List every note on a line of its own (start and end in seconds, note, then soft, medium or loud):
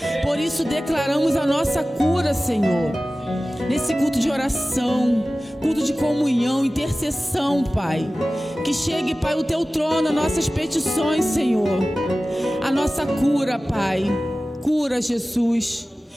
0.02 0.95 E3 medium
0.02 0.63 E5 medium
0.35 0.65 G#3 medium
0.65 0.94 G#3 soft
0.65 0.94 B3 medium
0.65 0.96 D#5 medium
0.97 1.98 C#3 medium
0.97 1.29 C#5 medium
1.30 1.66 E3 medium
1.30 1.48 D#5 medium
1.48 1.66 C#5 medium
1.67 1.98 E3 soft
1.67 1.98 B3 medium
1.67 2.00 B4 medium
2.00 2.92 F#2 medium
2.00 2.61 F#5 medium
2.34 2.63 E3 medium
2.63 2.92 E3 soft
2.63 2.92 A#3 soft
2.63 2.93 E5 medium
2.94 3.88 B2 medium
2.94 3.56 D#5 medium
3.27 3.59 F#3 soft
3.60 3.88 F#3 soft
3.60 3.88 B3 medium
3.60 3.75 B4 medium
3.76 3.89 D#5 medium
3.89 5.95 C#3 medium
3.89 4.52 E5 medium
4.22 4.88 A3 soft
4.55 5.61 E4 soft
4.55 4.71 D#5 medium
4.72 4.87 B4 medium
4.88 5.61 A3 soft
4.88 5.58 C#5 medium
5.25 5.99 C#4 soft
5.62 5.99 A3 soft
5.62 5.80 A4 medium
5.81 5.98 C#5 medium
5.98 7.08 B2 medium
5.98 7.81 B4 medium
6.38 6.74 G#3 soft
6.75 7.08 G#3 soft
6.75 7.09 E4 soft
7.13 8.19 B2 medium
7.48 7.85 F#3 soft
7.86 8.14 F#3 soft
7.86 8.19 D#4 soft
8.14 10.17 E3 medium
8.14 10.18 G#3 soft
8.19 10.09 B3 soft
8.19 8.54 E4 medium
8.19 8.55 C#5 medium
8.57 8.89 D#4 soft
8.57 8.90 B4 medium
8.91 9.23 F#4 medium
8.91 9.23 D#5 medium
9.24 9.88 E4 medium
9.24 9.89 C#5 medium
9.91 10.07 D#4 medium
9.91 10.08 B4 medium
10.09 10.24 B3 medium
10.09 10.23 G#4 medium
10.18 12.03 E3 medium
10.18 12.04 F#3 medium
10.23 10.83 C#4 medium
10.23 10.84 A4 medium
10.86 11.02 B3 medium
10.86 11.02 G#4 medium
11.02 11.18 G#3 medium
11.02 11.18 E4 medium
11.18 11.63 A3 medium
11.18 11.63 F#4 medium
11.65 11.80 B3 medium
11.65 11.80 G#4 medium
11.81 11.96 C#4 medium
11.81 11.96 A4 medium
11.96 12.08 D#4 medium
11.96 12.09 B4 loud
12.03 13.03 D#3 medium
12.03 13.04 F#3 medium
12.09 13.05 B3 medium
12.09 12.42 F#4 medium
12.09 12.42 C#5 loud
12.44 12.75 D#4 medium
12.44 12.75 B4 medium
12.76 13.08 F#4 medium
12.76 13.08 D#5 medium
13.02 14.01 C#3 medium
13.02 14.04 E3 soft
13.07 14.06 A3 soft
13.07 13.72 E4 medium
13.07 13.73 C#5 medium
13.74 14.08 C#4 medium
13.74 14.06 A4 medium
14.02 14.64 B2 medium
14.02 14.64 D#3 soft
14.06 14.64 B3 soft
14.06 14.64 D#4 medium
14.06 14.64 B4 medium